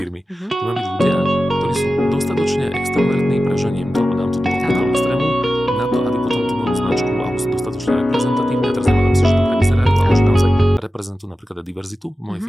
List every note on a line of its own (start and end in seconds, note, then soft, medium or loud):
0.51 0.74 F#4 medium
0.76 1.00 F#4 medium
0.99 2.93 F#1 soft
0.99 2.93 F#2 soft
0.99 1.82 A#3 medium
0.99 1.82 C#4 soft
0.99 1.83 F#4 soft
0.99 1.83 G#4 medium
0.99 1.24 C#5 medium
1.26 1.50 C#5 medium
1.50 1.73 A#4 medium
1.76 2.36 G#4 medium
1.98 2.81 A#3 soft
1.98 2.81 C#4 soft
1.98 2.81 F#4 soft
1.98 2.81 G#4 medium
2.38 2.74 G#4 medium
2.74 2.98 F#4 medium
2.96 4.65 F#1 soft
2.96 4.65 F#2 soft
2.96 3.79 A#3 medium
2.96 3.79 C#4 soft
2.96 3.79 F#4 soft
2.96 3.67 G#4 medium
2.96 3.79 A#4 medium
3.94 4.68 A#3 medium
3.94 4.67 C#4 medium
3.94 4.67 F#4 medium
3.94 4.69 A#4 medium
4.46 4.69 F#4 medium
4.68 6.61 B1 soft
4.68 6.61 B2 soft
4.68 5.51 B3 medium
4.68 5.51 C#4 soft
4.68 5.51 D#4 medium
4.68 5.52 F#4 medium
4.68 4.92 F#4 medium
4.95 5.19 C#5 medium
5.20 5.43 C#5 medium
5.44 5.66 A#4 medium
5.68 6.25 B4 medium
5.91 6.74 B3 medium
5.91 6.75 C#4 medium
5.91 6.75 D#4 medium
5.91 6.75 F#4 medium
6.31 6.64 A#4 medium
6.65 8.58 B1 soft
6.65 8.58 B2 soft
6.65 6.89 G#4 medium
6.89 7.73 B3 medium
6.89 7.73 C#4 medium
6.89 7.73 D#4 medium
6.89 7.61 F#4 medium
6.89 7.73 G#4 medium
7.87 8.71 B3 medium
7.87 8.71 C#4 medium
7.87 8.36 D#4 medium
7.87 8.38 G#4 medium
8.14 8.60 B4 medium
8.37 8.61 D#4 soft
8.37 8.61 A#4 soft
8.62 8.84 F#4 soft
8.62 8.70 G#4 medium
8.62 9.09 B4 medium
8.85 9.07 F#1 medium
8.85 9.17 A#3 medium
8.85 9.17 C#4 medium
8.85 9.17 F#4 medium
8.85 9.22 F#4 medium
8.85 9.18 G#4 medium
9.12 9.42 F#1 medium
9.22 9.95 A#3 medium
9.22 9.96 C#4 medium
9.22 9.59 E4 medium
9.22 9.96 F#4 medium
9.22 9.96 G#4 medium
9.61 9.81 F#1 medium
9.61 9.68 F#4 medium
9.86 10.06 F#1 medium
9.86 10.11 A#4 medium
10.09 10.30 G#1 medium
10.09 10.71 A#3 medium
10.09 10.72 C#4 medium
10.09 10.72 F#4 medium
10.09 10.34 F#4 medium
10.09 10.72 G#4 medium
10.34 10.55 F#1 medium
10.34 10.58 G#4 medium
10.59 10.77 F#1 medium
10.59 10.77 G#4 medium